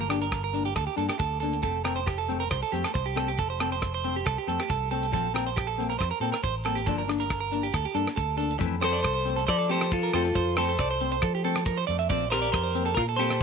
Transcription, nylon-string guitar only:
0.09 A#3 D4
0.53 A#3 D4
0.96 A#3 D4
1.42 A#3 D4
1.62 A3 C4, muted nylon-string guitar stroke
1.84 A3 C4
2.28 A3 C4
2.73 A3 C4
3.16 A3 C4
3.60 A3 C4
4.04 A3 C4
4.47 A3 C4
4.91 A3 C4
5.12 F3 C4, muted nylon-string guitar stroke
5.34 A#3 C4
5.78 A#3 C4
6.21 A#3 C4
6.66 A#3 C4
6.87 F3 A#3 D4
7.08 A#3 D4
7.51 A#3 D4
7.94 A#3 D4
8.37 A#3 D4
8.58 E3 A3 C4
8.81 A3 C4
9.25 A3 C4
9.70 A3 C4
10.14 A3 C4
10.57 A3 C4
11.01 A3 C4
11.44 A3 C4
11.90 A3
12.10 F3 C4, muted nylon-string guitar stroke
12.33 C4
12.75 A#3 C4
13.18 A#3 C4

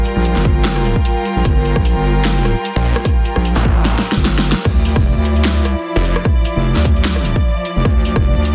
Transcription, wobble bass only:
0.16 A#1
0.36 G1
1.36 A#1
1.45 G1
1.76 A#1
1.96 G1
3.36 A#1
4.16 G1
4.65 D2
4.96 F1
5.16 D2
5.57 C#2
6.56 F1
6.76 D2
7.76 F1
7.85 D2
8.16 F1
8.36 D2

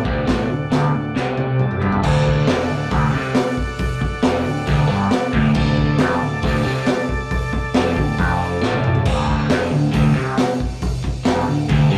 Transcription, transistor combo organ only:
Already playing: A4 D5 F#5
1.39 F#5
1.62 A5
1.79 B5
2.00 A4 D5
2.04 F#5
5.56 A4 D5 A5

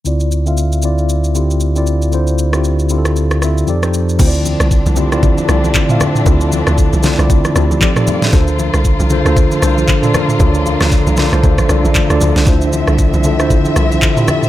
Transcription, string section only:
4.19 D3 F3 A3 C4 D4
7.81 D#3 G3 F4 D5
8.33 D3 F3 A3 A#3
12.47 C4 E5

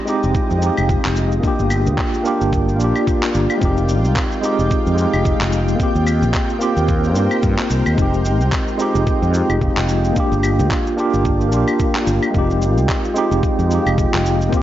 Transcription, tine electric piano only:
Already playing: G#3 C4 D#4 G4
0.05 G#3 C4 D#4
0.09 G4
0.58 G#3 C4
0.63 D#4 G4
1.40 A#3 D4
1.45 F4 G4
2.24 A#3 D4 F4 G4
2.76 A#3 D4
2.81 F4 G4
3.58 G#3 C4
3.63 D#4 G4
4.41 G#3 C4 D#4
4.45 G4
4.94 G#3 C4
4.99 D#4 G4
5.76 A#3 C4
5.81 F4 G4
6.59 A#3 C4 F4 G4
7.12 A#3 C4
7.17 F4 G4
7.94 G#3 C4
7.99 D#4 G4
8.78 G#3 C4 D#4 G4
9.30 G#3 C4
9.36 D#4 G4
10.12 A#3 D4
10.17 F4 G4
10.96 A#3 D4 F4 G4
11.49 A#3 D4
11.54 F4 G4
12.30 G#3 C4
12.36 D#4 G4
13.14 G#3 C4 D#4 G4
13.67 G#3 C4
13.72 D#4 G4
14.49 A#3 C4
14.54 F4 G4

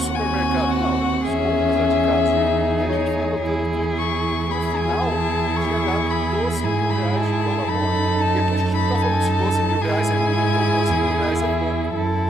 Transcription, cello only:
Already playing: D#2
1.27 E2
3.43 E2
6.64 G#2
7.70 F#2
9.83 G#2
10.89 E2
11.96 F#2

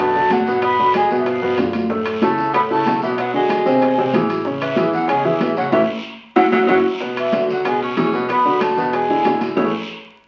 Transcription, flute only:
0.00 A5
0.32 F#5
0.63 B5
0.96 G#5
1.20 E5
1.28 F5
2.22 A5
2.55 B5
2.71 A5
3.03 E5
3.19 F#5
3.35 G#5
4.62 E5
4.93 F#5
5.08 G#5
5.25 E5
5.40 E5
5.56 F#5
5.72 E5
6.36 F#5
6.53 F#5
6.69 F#5
7.19 E5
7.51 F#5
7.68 G#5
7.83 C#6
7.99 C#6
8.31 B5
8.62 A5
8.94 G#5
9.57 C#6

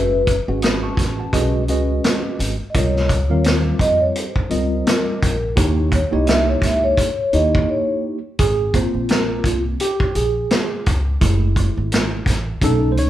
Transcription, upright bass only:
Already playing: F#1
0.48 G#1
0.97 A1
1.33 B1
1.69 C#2
2.39 G#1
2.75 C#2
3.31 D#2
3.79 F2
4.51 C#2
5.23 A#1
5.57 D#2
6.13 C2
6.62 C#2
7.33 D#2
8.39 G#1
8.94 A#1
9.44 C2
10.15 A#1
10.87 C#2
11.22 F#1
11.77 G#1
12.26 A1
12.62 B1
12.98 C#2

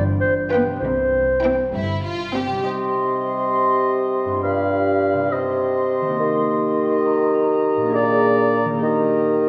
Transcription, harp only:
Already playing: G2 G3 B3 F4
0.65 C3
0.69 G3
0.74 C4
0.78 E4
2.47 C3
2.51 G3
2.56 D#4
2.60 G4
4.25 G2
4.29 B3
4.34 F4
4.38 G4
5.13 C3
5.18 C4
5.22 D#4
5.27 G4
6.01 D#3
6.06 A#3
6.10 D#4
6.15 G4
7.76 A#2
7.81 A#3
7.85 D4
7.90 G#4
8.65 D#3
8.70 A#3
8.74 D#4
8.78 G4

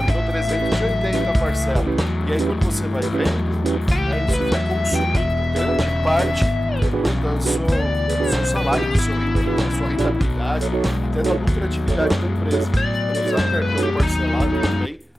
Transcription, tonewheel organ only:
0.49 G4 B4
0.60 C#4 E4 G4 B4
1.12 C#4 E4 G4 B4
1.76 G4 B4
1.86 C#4 E4 G4 B4
2.39 C#4 E4 G4 B4
3.01 G4 B4
3.13 C#4 E4 G4 B4
3.64 C#4 E4 G4 B4
4.28 G4 B4
4.39 C#4 E4 G4 B4
4.91 C#4 E4 G4 B4
5.55 G#4 B4
5.67 D4 F#4 G#4 B4
6.18 D4 F#4 G#4 B4
6.82 G#4 B4
6.93 D4 F#4 G#4 B4
7.45 D4 F#4 G#4 B4
8.08 G#4 B4
8.19 D4 F#4 G#4 B4
8.71 D4 F#4 G#4 B4
9.35 G#4 B4
9.45 D4 F#4 G#4 B4
9.98 D4 F#4 G#4 D5
10.61 A4 C#5
10.72 D#4 F#4 A4 C#5
11.24 D#4 F#4 A4 C#5
11.88 A4 C#5
11.99 D#4 F#4 A4 C#5
12.52 D#4 F#4 A4 C#5
13.15 A4 C#5
13.25 D#4 F#4 A4 C#5
13.78 D#4 F#4 A4 C#5
14.41 A4 C#5
14.51 D#4 F#4 A4 C#5

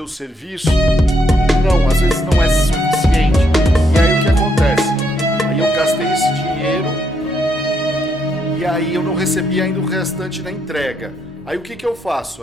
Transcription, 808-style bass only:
0.67 D#1
0.88 D#1
0.99 D#1
1.29 D#1
1.70 D#1
2.32 D#1
2.52 F#1
2.63 D#1
3.04 D#1
3.25 A#1
3.34 D#2
3.55 F#1
3.66 D#2

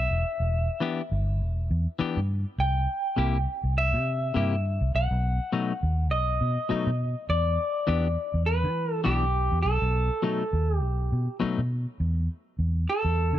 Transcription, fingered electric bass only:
0.11 E1
0.40 E1
1.12 G1
1.42 E1
1.71 E2
2.01 muted fingered electric bass stroke
2.17 G2
2.58 C2
3.18 C2
3.64 C2
3.93 C3
4.36 G2
4.81 C2
4.95 B1
5.11 B1
5.83 D#2
6.12 B1
6.41 B2
6.71 muted fingered electric bass stroke
6.87 B2
7.29 E2
7.89 E2
8.34 E2
8.64 E3
9.06 B1
9.52 E2
9.65 B1
9.82 B1
10.53 D#2
10.83 B1
11.12 B2
11.42 muted fingered electric bass stroke
11.58 B2
12.00 E2
12.59 E2
13.05 E2
13.33 E3

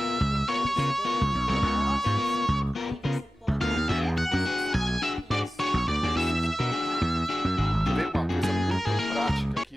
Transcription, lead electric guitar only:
Already playing: E5
0.48 C#5
1.49 C#5
3.61 F5
3.89 E5
4.18 F#5
4.74 G#5
5.03 E5
5.31 D5
5.60 C#5
5.88 D5
6.17 E5
8.43 G#4
8.71 A#4
8.85 G#4
8.99 A#4
9.28 A#4
9.57 C#5

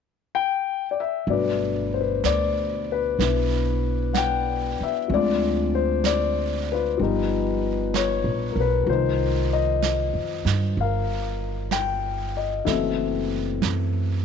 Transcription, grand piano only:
0.35 G5
0.91 D5
1.00 E5
1.29 B2 F#3 A3 D4 B4 D5
1.94 C5
2.01 B4
2.26 D5
2.92 B4
3.19 B3 D4 E4
4.13 F#5 G5
4.83 E5
5.08 F3 G#3 C4
5.13 D4 F4 D5
5.75 C5
6.06 D5
6.72 F4 B4
6.97 F3 G3 B3
7.03 D#4
7.95 C#5
8.51 A#4
8.60 B4
8.83 D#3 F3
8.89 A#3 D#4 C5
9.53 D#5
10.80 A#4 F5
11.72 G5
12.37 D#5
12.65 E3 F#3 A3 A4 E5
12.70 C4

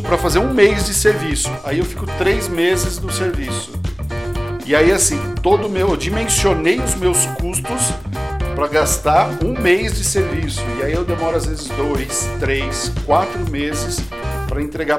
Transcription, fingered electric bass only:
0.05 A#1
0.19 B1
0.31 C2
0.70 C2
0.96 C2
1.06 C3
1.46 C3
1.71 C3
1.97 E1
2.08 F1
2.23 F#1
2.33 G1
2.73 G1
2.98 G1
3.09 G2
3.34 muted fingered electric bass stroke
3.49 G2
3.74 F2
4.00 D2
4.11 F1
4.25 F#1
4.36 G1
4.76 G1
5.01 G1
5.12 G2
5.37 muted fingered electric bass stroke
5.51 G2
5.77 F2
6.03 D2
6.13 C2
6.28 B1
6.39 C2
6.78 C2
7.03 C2
7.15 C3
7.40 muted fingered electric bass stroke
7.54 C3
7.80 A#2
8.06 G2
8.17 C2
8.30 C#2
8.41 D2
8.81 D2
9.06 D2
9.17 D3
9.41 D3
9.57 D2
9.82 C2
9.92 A1
10.17 F1
10.31 F#1
10.43 G1
10.83 A#1
11.08 G2
11.33 G1
11.70 G1
12.21 F#1
12.46 G1
12.86 A#1
13.10 G2
13.36 G1
13.73 G1
14.24 C2

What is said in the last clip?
para fazer um mês de serviço. Aí eu fico três meses no serviço. E aí, assim, todo meu, eu dimensionei os meus custos para gastar um mês de serviço. E aí eu demoro às vezes dois, três, quatro meses para entregar